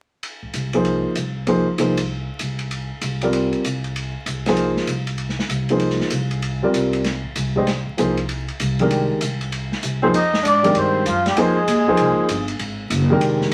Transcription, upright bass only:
0.54 C2
1.16 C2
1.78 C2
2.40 C2
3.01 C2
3.64 C2
4.26 C2
4.86 C2
5.49 C2
6.11 C2
6.74 C2
7.36 C2
7.98 C2
8.60 C2
9.21 C2
9.83 C2
10.14 F2
10.44 G#2
10.75 G2
11.06 F#2
11.37 F2
11.67 D#2
11.99 C2
12.18 muted upright bass stroke
12.28 G1
12.59 G#1
12.90 F#1
13.21 F1

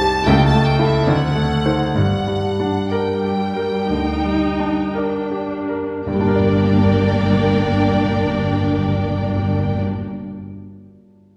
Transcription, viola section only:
0.27 A3 E4
1.08 C4 D#4
2.92 G3
3.90 D#4
4.95 D4
6.07 A#3 D4

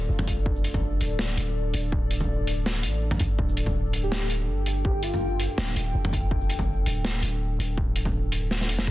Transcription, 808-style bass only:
0.09 F1
1.01 D1
1.37 D1
1.74 D1
2.84 A1
3.20 G1
3.39 D1
4.48 G1
5.58 D1
5.76 D1
5.95 F1
6.86 D1
7.22 D1
7.59 D1
8.69 F1
8.87 A1

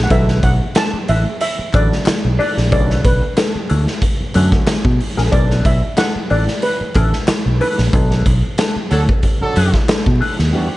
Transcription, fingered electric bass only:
0.11 B1
0.43 B1
0.93 muted fingered electric bass stroke
1.09 A1
1.59 muted fingered electric bass stroke
1.74 A1
2.07 muted fingered electric bass stroke
2.25 B1
2.57 A#1
2.72 B1
3.05 B1
3.55 muted fingered electric bass stroke
3.71 D2
4.20 muted fingered electric bass stroke
4.36 F#2
4.85 B2
5.18 A#1
5.33 B1
5.65 B1
6.16 muted fingered electric bass stroke
6.31 A1
6.81 muted fingered electric bass stroke
6.96 A1
7.29 muted fingered electric bass stroke
7.46 B1
7.79 A#1
7.93 B1
8.26 B1
8.76 muted fingered electric bass stroke
8.91 D2
9.41 muted fingered electric bass stroke
9.57 F#2
10.07 B2
10.39 D#2

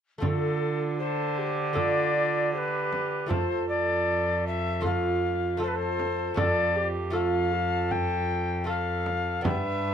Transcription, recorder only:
0.22 A4
0.98 C5
1.77 D5
2.53 C5
2.57 B4
3.28 C5
3.68 D5
4.46 E5
4.85 F5
5.62 C5
5.67 B4
5.75 C5
6.37 D5
7.14 F5
7.91 G5
8.68 F5
9.45 E5

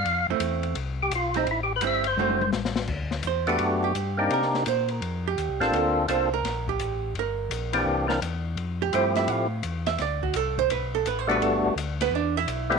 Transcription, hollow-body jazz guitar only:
0.30 A3 C4 E4
1.36 G3 C4 E4
1.82 G3 C4 E4
2.19 D3 A3 C4 F#4
3.27 C5
3.49 B4
3.84 G4
4.34 A#4
4.68 C5
4.91 A#4
5.28 G4
5.76 A4
6.11 C5
6.34 A#4
6.69 G4
7.19 A#4
8.82 G4
8.95 C5
9.16 E5
9.29 F5
9.87 E5
10.02 D5
10.23 F#4
10.36 A4
10.59 C5
10.71 B4
10.95 A4
11.07 B4
11.19 C5
11.31 B4
11.42 A4
12.02 B3 B4
12.15 D4 D5
12.37 E4 E5

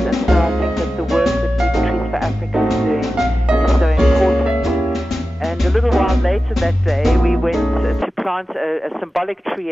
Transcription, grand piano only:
0.28 G#3 C4 D#4 F4 F5
0.62 D#5
1.11 C#5
1.60 F5
1.74 A3 C4 D#4 F#4
2.54 A3 C4 D#4 F#4
3.17 F5
3.49 A#3 C#4 F4 G#4 D#5
3.97 A#3 C#4 F4 G#4 C#5
4.46 E5
4.65 A#3 C#4 E4 G4
5.91 A#3 B3 D#4 F#4
7.04 A#3 B3 D#4 F#4
7.53 A3 C#4 D#4 G#4

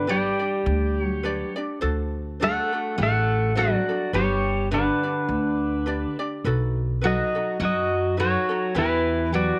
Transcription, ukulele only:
0.07 D4 G4 B4 D5
0.39 D4 G4 D5
1.23 D4 G4 B4 D5
1.56 D4 G4 D5
1.81 D4 F#4 A4 C5
2.40 D4 F#4 A4 C5
2.73 D4 F#4 A4
3.55 D4 F#4 A4 C5
3.89 D4 F#4 A4
4.13 D4 G4 B4
4.71 D4 G4 B4 D5
5.03 D4 G4 D5
5.86 D4 G4 B4 D5
6.19 D4 G4 D5
6.45 D#4 F#4 A4 B4
7.01 D#4 F#4 A4 B4
7.35 D#4 F#4 A4
8.17 D#4 F#4 A4 B4
8.49 D#4 F#4 A4
8.75 E4 F#4 G4 B4
9.32 E4 F#4 G4 B4

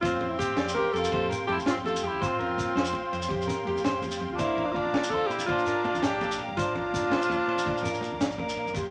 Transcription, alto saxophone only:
0.01 F4
0.29 E4
0.38 G4
0.74 A#4
0.92 A4
1.47 G4
1.66 F4
1.86 A4
2.05 G4
2.23 F4
4.32 F4
4.39 E4
4.65 D4
4.72 F4
5.10 A4
5.27 G4
5.46 F4
6.03 G4
6.57 F4

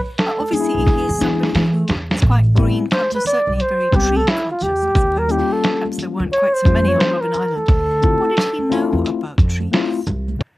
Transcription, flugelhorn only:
0.19 A4
0.53 G#4
2.93 C5
3.15 B4
3.27 D5
3.56 D5
3.61 C5
3.96 G4
4.17 A4
4.29 E4
4.51 F4
4.63 G4
5.19 A#4
5.32 G4
5.53 A4
6.32 C#5
6.54 C5
6.88 C#5
6.98 B4 C5
7.21 A#4
7.56 A4

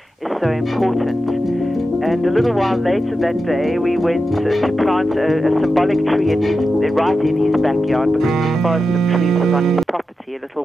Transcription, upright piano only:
0.44 A#2
0.61 C#4 F4
0.78 A#3
0.94 C#4 F4
1.27 C#4 F4
1.44 F3
1.60 C#4 F4
1.76 A#3
1.91 C#4 F4
2.07 F3
2.23 C#4 F4
2.38 A#2
2.55 C#4 F4
2.70 A#3
2.87 C#4 F4
3.19 C#4 F4
3.35 F3
3.50 C#4 F4
3.65 A#3
3.82 C#4 F4
3.97 F3
4.14 C#4 F4
4.30 G#2
4.46 D#4 G#4
4.62 C4
4.78 D#4 G#4
5.11 D#4 G#4
5.27 D#3
5.44 D#4 G#4
5.59 C4
5.76 D#4 G#4
5.92 D#3
6.08 D#4 G#4
6.25 G#2
6.42 D#4 G#4
6.57 C4
6.74 D#4 G#4
7.07 D#4 G#4
7.22 D#3
7.39 D#4 G#4
7.55 C4
7.72 D#4 G#4
7.89 D#3
8.06 D#4 G#4
8.23 A#2
8.88 F3

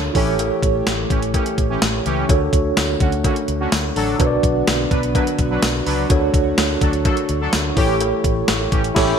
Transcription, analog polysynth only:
0.15 E3 C#4 G4
1.10 E3 C#4 G4
1.34 E3 C#4 G4
1.70 E3 C#4 G4
2.05 E3 C#4 G4
3.01 D3 C#4 F#4
3.25 D3 C#4 F#4
3.60 D3 C#4 F#4
3.96 F#3 D4 A4
4.91 F#3 D4 B4
5.15 F#3 D4 B4
5.50 F#3 D4 B4
5.86 F#3 D4 B4
6.81 F#3 D4 A4
7.05 F#3 D4 A4
7.41 F#3 D4 A4
7.76 E3 C#4 G4
8.71 E3 C#4 G4
8.95 E3 C#4 G4

